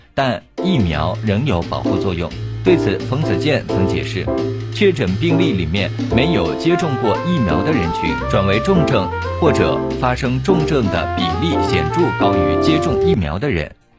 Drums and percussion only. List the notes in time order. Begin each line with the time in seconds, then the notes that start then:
0.58 ride
0.80 ride
0.93 hi-hat pedal
1.15 ride
1.27 ride
1.62 cross-stick, hi-hat pedal, ride
1.84 snare, ride
1.96 ride
2.31 hi-hat pedal, ride
2.65 ride
3.00 cross-stick, hi-hat pedal, ride
3.21 ride
3.33 ride
3.69 hi-hat pedal, ride
4.03 ride
4.25 kick
4.38 cross-stick, hi-hat pedal, ride
4.60 ride
4.72 ride
5.07 hi-hat pedal, ride
5.29 ride
5.42 ride
5.76 cross-stick, hi-hat pedal, ride
5.98 snare, ride
6.10 ride
6.45 hi-hat pedal, ride
6.80 ride
7.14 cross-stick, hi-hat pedal, ride
7.37 ride
7.49 ride
7.71 snare
7.83 hi-hat pedal, ride
8.05 snare, ride
8.18 ride
8.53 cross-stick, hi-hat pedal, ride
8.88 ride
9.22 hi-hat pedal, ride
9.56 ride
9.90 cross-stick, hi-hat pedal, ride
10.25 ride
10.60 hi-hat pedal, ride
10.83 snare, ride
10.95 ride
11.17 snare
11.29 cross-stick, hi-hat pedal, ride
11.51 ride
11.64 ride
11.86 ride
11.99 hi-hat pedal, ride
12.33 ride
12.67 cross-stick, snare, hi-hat pedal, ride
12.89 kick
13.01 ride